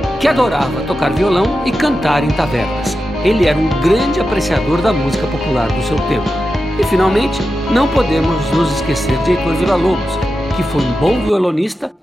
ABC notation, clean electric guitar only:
X:1
M:4/4
L:1/8
Q:1/4=106
K:Ab
V:1 name="Clean electric guitar"
G E2 G E F F E | E C2 E C F F E | E C2 E C F F E | _F D2 F D F F E |
_F D2 F D F F E |]